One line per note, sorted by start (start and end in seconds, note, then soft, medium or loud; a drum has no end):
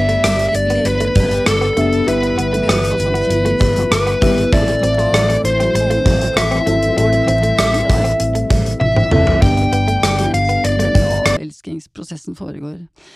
0.00 0.15 G1 medium
0.00 0.51 G2 medium
0.00 2.05 D3 medium
0.00 4.49 G3 medium
0.00 0.52 B3 medium
0.00 4.49 B3 medium
0.00 0.52 D4 medium
0.00 0.52 G4 medium
0.00 0.52 D5 medium
0.00 0.47 E5 medium
0.09 0.19 A3 medium
0.09 closed hi-hat soft
0.24 0.46 G1 medium
0.24 0.35 G3 medium
0.24 cross-stick loud
0.24 closed hi-hat medium
0.39 muted clean electric guitar stroke soft
0.39 closed hi-hat soft
0.48 0.55 E5 medium
0.54 0.76 G1 medium
0.54 0.87 D5 medium
0.54 closed hi-hat medium
0.70 0.81 B3 medium
0.70 closed hi-hat soft
0.85 1.07 G1 medium
0.85 1.47 B4 medium
0.85 muted clean electric guitar stroke soft
0.85 closed hi-hat medium
1.00 1.11 A3 medium
1.00 closed hi-hat soft
1.15 1.38 G1 medium
1.15 1.26 G3 medium
1.15 kick medium
1.15 closed hi-hat medium
1.31 closed hi-hat soft
1.46 1.69 G1 medium
1.46 2.08 A4 medium
1.46 muted clean electric guitar stroke soft
1.46 cross-stick loud
1.46 closed hi-hat medium
1.61 1.72 B3 medium
1.61 closed hi-hat soft
1.77 1.99 F#1 medium
1.77 1.88 A3 medium
1.77 1.99 B3 medium
1.77 1.99 D4 medium
1.77 2.00 G4 medium
1.77 2.00 E5 medium
1.77 closed hi-hat medium
1.93 closed hi-hat soft
2.07 2.30 G1 loud
2.07 2.96 G2 medium
2.07 9.38 E3 medium
2.07 2.97 B3 medium
2.07 2.97 E4 medium
2.07 2.97 G4 medium
2.07 3.91 B4 medium
2.07 2.97 E5 medium
2.07 closed hi-hat medium
2.23 muted clean electric guitar stroke soft
2.23 closed hi-hat soft
2.38 2.60 G1 medium
2.38 2.49 B3 medium
2.38 closed hi-hat medium
2.53 2.64 A3 medium
2.53 closed hi-hat soft
2.68 2.91 G1 medium
2.68 2.79 G3 medium
2.68 cross-stick loud
2.68 closed hi-hat medium
2.84 muted clean electric guitar stroke soft
2.84 closed hi-hat soft
2.99 3.21 G1 medium
2.99 closed hi-hat medium
3.14 3.25 B3 medium
3.14 closed hi-hat soft
3.30 3.52 G1 medium
3.30 muted clean electric guitar stroke soft
3.30 closed hi-hat medium
3.45 3.56 A3 medium
3.45 closed hi-hat medium
3.60 3.83 G1 medium
3.60 3.71 G3 medium
3.60 kick medium
3.60 closed hi-hat medium
3.76 closed hi-hat soft
3.91 4.13 G1 medium
3.91 4.55 B4 medium
3.91 muted clean electric guitar stroke soft
3.91 cross-stick loud
3.91 closed hi-hat medium
4.07 4.17 B3 medium
4.07 closed hi-hat soft
4.21 4.44 G#1 medium
4.21 4.33 G3 medium
4.21 4.44 B3 medium
4.21 4.44 E4 medium
4.21 4.44 G4 medium
4.21 4.44 E5 medium
4.21 kick medium
4.21 closed hi-hat medium
4.38 closed hi-hat soft
4.52 4.75 A1 loud
4.52 5.40 A2 medium
4.52 6.95 A3 medium
4.52 5.41 C4 medium
4.52 9.39 C4 medium
4.52 5.41 E4 medium
4.52 5.42 A4 medium
4.52 5.41 D5 medium
4.52 5.42 E5 medium
4.52 kick loud
4.52 closed hi-hat medium
4.68 muted clean electric guitar stroke soft
4.68 closed hi-hat soft
4.83 5.05 A1 medium
4.83 4.94 C4 medium
4.83 closed hi-hat medium
4.98 5.09 A3 medium
4.98 closed hi-hat soft
5.13 5.35 A1 medium
5.13 5.24 G3 medium
5.13 cross-stick loud
5.13 closed hi-hat medium
5.29 muted clean electric guitar stroke soft
5.29 closed hi-hat medium
5.44 5.66 A1 medium
5.44 5.74 C5 medium
5.44 closed hi-hat medium
5.60 5.71 C4 medium
5.60 closed hi-hat soft
5.75 5.97 A1 medium
5.75 6.38 C5 medium
5.75 muted clean electric guitar stroke soft
5.75 closed hi-hat medium
5.90 6.01 A3 medium
5.90 closed hi-hat medium
6.06 6.28 A1 medium
6.06 6.16 G3 medium
6.06 kick medium
6.06 closed hi-hat medium
6.21 closed hi-hat soft
6.36 6.58 A1 medium
6.36 6.96 E5 medium
6.36 muted clean electric guitar stroke soft
6.36 cross-stick loud
6.36 closed hi-hat medium
6.51 6.62 C4 medium
6.51 closed hi-hat soft
6.66 6.89 G#1 medium
6.66 6.77 A3 medium
6.66 6.89 C4 medium
6.66 6.89 E4 medium
6.66 6.89 A4 medium
6.66 6.90 E5 medium
6.66 closed hi-hat medium
6.83 closed hi-hat soft
6.97 7.19 A1 loud
6.97 7.86 A2 medium
6.97 11.37 G3 medium
6.97 7.86 C4 medium
6.97 7.87 E4 medium
6.97 7.87 A4 medium
6.97 8.79 E5 medium
6.97 7.87 E5 medium
6.97 closed hi-hat medium
7.12 muted clean electric guitar stroke soft
7.12 closed hi-hat soft
7.28 7.50 A1 medium
7.28 7.38 C4 medium
7.28 closed hi-hat medium
7.43 7.54 A3 medium
7.43 closed hi-hat soft
7.58 7.81 A1 medium
7.58 7.69 G3 medium
7.58 cross-stick loud
7.58 closed hi-hat medium
7.74 muted clean electric guitar stroke soft
7.74 closed hi-hat soft
7.89 8.11 A1 medium
7.89 kick medium
7.89 closed hi-hat medium
8.04 8.15 C4 medium
8.04 closed hi-hat soft
8.20 8.42 A1 medium
8.20 muted clean electric guitar stroke soft
8.20 closed hi-hat medium
8.35 8.46 A3 medium
8.35 closed hi-hat medium
8.50 8.72 A1 medium
8.50 8.61 G3 medium
8.50 kick medium
8.50 closed hi-hat medium
8.66 closed hi-hat soft
8.80 9.03 A1 medium
8.80 9.42 E5 medium
8.80 muted clean electric guitar stroke soft
8.80 high tom medium
8.96 9.07 C4 medium
8.96 mid tom medium
9.11 9.34 F#1 medium
9.11 9.22 A3 medium
9.11 9.34 C4 medium
9.11 9.34 E4 medium
9.11 9.34 A4 medium
9.11 9.34 E5 medium
9.11 mid tom medium
9.27 floor tom medium
9.41 9.64 G1 loud
9.41 10.30 G2 medium
9.41 11.37 D3 medium
9.41 10.31 B3 medium
9.41 11.37 B3 medium
9.41 10.31 D4 medium
9.41 10.31 G4 medium
9.41 10.31 D5 medium
9.41 10.34 G5 medium
9.41 kick loud
9.41 closed hi-hat medium
9.57 muted clean electric guitar stroke soft
9.57 closed hi-hat soft
9.73 9.95 G1 medium
9.73 9.84 B3 medium
9.73 closed hi-hat medium
9.88 9.99 A3 medium
9.88 closed hi-hat soft
10.03 10.25 G1 medium
10.03 10.14 G3 medium
10.03 cross-stick loud
10.03 closed hi-hat medium
10.19 muted clean electric guitar stroke soft
10.19 closed hi-hat medium
10.34 10.56 G1 medium
10.34 10.66 F5 medium
10.34 closed hi-hat medium
10.49 10.60 B3 medium
10.49 closed hi-hat soft
10.64 10.87 G1 medium
10.64 11.25 D5 medium
10.64 muted clean electric guitar stroke soft
10.64 closed hi-hat medium
10.79 10.90 A3 medium
10.79 closed hi-hat medium
10.95 11.17 G1 medium
10.95 11.06 G3 medium
10.95 kick medium
10.95 closed hi-hat medium
11.11 closed hi-hat soft
11.25 11.37 G1 medium
11.25 11.37 D5 medium
11.25 muted clean electric guitar stroke soft
11.25 cross-stick loud
11.25 closed hi-hat medium